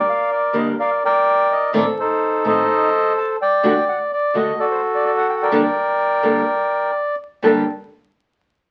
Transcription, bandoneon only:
Already playing: A#4 D5
0.09 F5
0.32 D5
0.57 D#5
0.79 A#4 D5 F5
1.05 A#4 D5 G5
1.52 D#5
1.76 A4 D5
2.00 D#4 A4 C5
2.47 A4 C5 D#5
3.18 A5
3.42 D5 G5
3.88 F#5
4.13 D5
4.36 D#5
4.59 F#4 A4 D5
4.71 C5
4.95 D5
5.06 D5
5.17 F#5
5.30 G5
5.35 F#5
5.43 A#4 D5 G5
7.43 G5

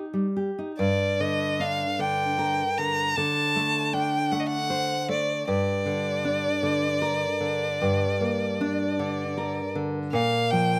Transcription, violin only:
0.79 D5
1.20 D#5
1.60 F5
2.00 G5
2.78 A#5
3.16 A5
3.93 G5
4.31 F#5
4.40 D#5
4.47 F#5
5.11 D5
5.49 D5
10.13 F5
10.51 G5

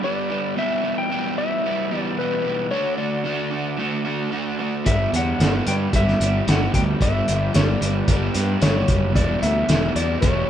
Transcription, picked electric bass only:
4.87 G1
5.13 E2
5.40 G1
5.67 G2
5.93 G1
6.21 G1
6.48 G1
6.74 D2
7.01 G1
7.29 G1
7.56 G1
7.82 G1
8.08 G1
8.36 G2
8.62 G1
8.88 F#1
9.16 E1
9.43 D2
9.69 E1
9.96 E2
10.23 E1

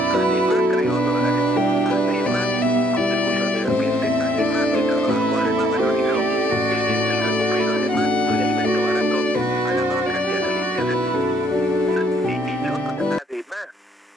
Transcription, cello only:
Already playing: E4
0.84 D4
2.28 B3
3.68 C4
4.38 D4
5.09 E4
5.79 G4
6.50 F#4
7.21 E4
7.42 F#4
7.59 E4
7.77 C4
7.94 D4
8.67 F#4
9.02 D4
9.37 F#4
10.26 G4
10.42 E4
10.61 F#4
10.80 E4
11.50 D4
11.87 E4
12.07 D4
12.27 C4
13.01 B3

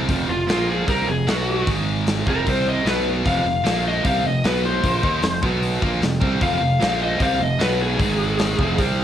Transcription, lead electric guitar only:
0.30 F4
0.69 G#4
0.89 A#4
1.10 G#4
1.30 F#4
2.30 A#4
2.49 C5
2.69 D#5
2.88 B4
3.26 F5
3.88 D#5
4.06 F5
4.26 D#5
4.47 B4
4.66 C5
6.43 F5
7.03 D#5
7.23 F5
7.43 D#5
7.62 B4
7.82 G#4

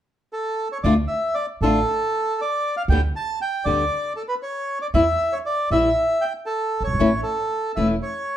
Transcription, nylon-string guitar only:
0.84 D3 A3 D4 F4
1.63 D3 A3 D4 F4
2.90 D3 G3 B3 G4
3.66 D3 G3 B3 G4
4.94 E3 G3 E4
5.71 E3 G3 E4
6.99 E3 A3 C#4 E4
7.77 E3 A3 C#4 E4

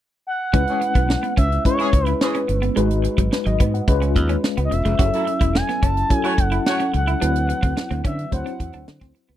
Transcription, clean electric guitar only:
0.53 C#4
0.81 muted clean electric guitar stroke
0.95 B3
1.09 muted clean electric guitar stroke
1.23 B3
1.37 C#4
1.79 E4
1.93 muted clean electric guitar stroke
2.07 E4
2.35 C#4
2.48 muted clean electric guitar stroke
2.62 B3
2.76 G#3
3.04 muted clean electric guitar stroke
3.18 F#3
3.32 muted clean electric guitar stroke
3.46 F#3
3.60 B3
4.02 C#4
4.16 muted clean electric guitar stroke
4.29 C#4
4.57 B3
4.71 muted clean electric guitar stroke
4.85 G#3
4.99 F#4
5.27 muted clean electric guitar stroke
5.41 E4
5.55 muted clean electric guitar stroke
5.69 B3
5.83 C#4
6.24 E4
6.38 muted clean electric guitar stroke
6.52 E4
6.80 C#4
6.94 muted clean electric guitar stroke
7.07 E4
7.21 D4
7.49 muted clean electric guitar stroke
7.63 C4
7.77 muted clean electric guitar stroke
7.91 C4
8.04 C#4
8.46 D4
8.60 muted clean electric guitar stroke
8.74 D4
9.01 C4
9.15 muted clean electric guitar stroke
9.29 B3

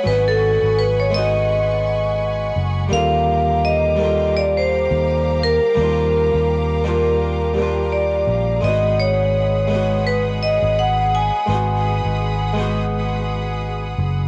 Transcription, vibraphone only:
0.07 B4
0.28 A4
0.79 B4
1.00 C#5
1.14 D#5
2.93 F5
3.65 D#5
4.37 D5
4.57 C5
5.43 A#4
7.92 D5
8.64 D#5
8.99 C#5
10.07 B4
10.43 D#5
10.79 F#5
11.15 G#5

